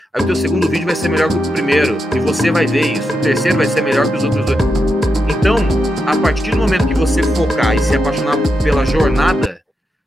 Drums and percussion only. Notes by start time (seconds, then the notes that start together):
0.19 cross-stick, low conga, shaker
0.35 shaker
0.47 shaker
0.62 cross-stick, shaker
0.74 high bongo, shaker
0.89 cross-stick, shaker
1.02 shaker
1.17 cross-stick, shaker
1.30 low conga, shaker
1.44 shaker
1.56 high bongo, low bongo, shaker
1.72 cross-stick, shaker
1.84 high bongo, shaker
2.00 shaker
2.12 cross-stick, low conga, shaker
2.27 high bongo, low bongo, shaker
2.39 cross-stick, low conga, shaker
2.55 shaker
2.67 shaker
2.82 cross-stick, shaker
2.95 high bongo, shaker
3.10 cross-stick, shaker
3.23 shaker
3.37 cross-stick, shaker
3.50 low conga, shaker
3.64 shaker
3.76 high bongo, low bongo, shaker
3.92 cross-stick, shaker
4.04 high tom, high bongo, shaker
4.20 shaker
4.32 mid tom, low conga, shaker
4.47 floor tom, high bongo, low bongo, shaker
4.60 kick, cross-stick, low conga, shaker
4.75 low bongo, shaker
4.88 shaker
5.03 cross-stick, shaker
5.15 high bongo, shaker
5.30 cross-stick, shaker
5.42 kick, shaker
5.57 cross-stick, shaker
5.70 kick, low conga, shaker
5.84 shaker
5.96 low bongo, shaker
6.12 cross-stick, shaker
6.24 kick, high bongo, shaker
6.40 shaker
6.52 cross-stick, low conga, shaker
6.68 high bongo, low bongo, shaker
6.80 kick, cross-stick, low conga, shaker
6.95 low bongo, shaker
7.08 shaker
7.23 cross-stick, shaker
7.35 high bongo, shaker
7.50 cross-stick, shaker
7.63 shaker
7.77 cross-stick, shaker
7.90 kick, low conga, shaker
8.04 shaker
8.17 low bongo, shaker
8.33 cross-stick, shaker
8.45 kick, high bongo, shaker
8.60 shaker
8.72 kick, cross-stick, low conga, shaker
8.88 high bongo, low bongo, shaker
9.00 kick, cross-stick, low conga, shaker
9.15 low bongo, shaker
9.28 shaker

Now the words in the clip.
Aí o teu segundo vídeo vai ser melhor que o primeiro, e você vai ver isso. O terceiro vai ser melhor que os outros dois. Então, a partir do momento que você focar e se apaixonar pela jornada,